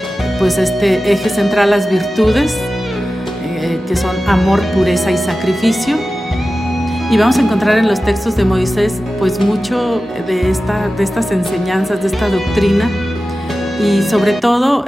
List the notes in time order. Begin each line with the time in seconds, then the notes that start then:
Already playing: F#1 E3 F#3 G#3 A3 C#4 E4 F#4 A4 C#5
0.03 snare
0.19 B1 F#3 B3 D#4 D#5, kick, crash
0.53 F#3 F#4, ride
0.88 B3 D#4, ride
1.22 F#3 F#4 D#5, snare, ride
1.57 B3, ride
1.90 D#4 F#4, ride
2.24 B1 F#3 A3 D#4 B4, kick, ride
2.58 F#3 F#4, ride
2.92 B3 D#4, ride
3.25 F#3 F#4, snare, ride
3.60 B3, snare, ride
3.94 C#4 F#4 C#5, kick, ride
4.11 D#4
4.27 E2 E3 F#3 G#3 B3 F#4 G#4, kick, ride
4.61 B3 D#5, ride
4.95 E4 G#4, ride
5.28 B3 G#4 E5, snare, ride
5.63 E4 B4 F#5, ride
5.98 G#4, ride
6.31 E2 B2 F#3 C#4 G#4 G#5, kick, ride
6.65 B3, ride
7.00 E4 G#4, ride
7.33 B3 G#4, snare, ride
7.68 E4 B4 E5, snare, ride
7.86 F#5
8.02 G#4 G#5, kick, ride
8.37 B1 B2 F#3 B3 D#4 F#4, kick, ride
8.70 F#3, ride
9.06 C#4 D#4 G#4, ride
9.22 D#4
9.39 F#3 F#4, snare, ride
9.74 A3 D#4, ride
9.92 B3
10.09 C#4 D#4 F#4, ride
10.26 D#4
10.42 B1 F#2 F#3 D#4, kick, ride
10.76 F#3, ride
11.11 D#4, ride
11.44 F#3 F#4, snare, ride
11.79 A3 D#4, ride
11.96 B3
12.13 D#4 F#4 B4, kick, ride
12.47 E2 E3 F#3 G#3 F#4 G#4, kick, ride
12.80 B3, ride
13.15 G#4, ride
13.48 B3 C#5, snare, ride
13.83 E3 E4, ride
14.17 B3 G#4 D#5, ride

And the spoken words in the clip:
pues este eje central, las virtudes, eh, que son amor, pureza y sacrificio. Y vamos a encontrar en los textos de Moisés pues mucho de, esta, de estas enseñanzas, de esta doctrina y sobre todo